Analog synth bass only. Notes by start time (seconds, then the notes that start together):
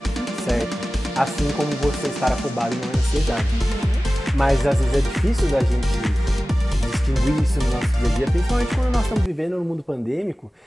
0.05 A#1
0.49 A#1
0.94 A#1
1.38 A#1
1.83 A#1
2.27 A#1
3.16 G1
3.60 G1
4.05 G1
4.49 G1
4.94 G1
5.38 G1
5.83 G1
6.27 G1
6.71 G1
7.16 G1
7.60 G1
8.05 G1
8.49 G1
8.94 G1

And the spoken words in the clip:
uhum. certo? Assim como você estar afobado não é ansiedade. Uhum. Mas às vezes é difícil da gente distinguir isso no nosso dia a dia, principalmente quando nós estamos vivendo no mundo pandêmico,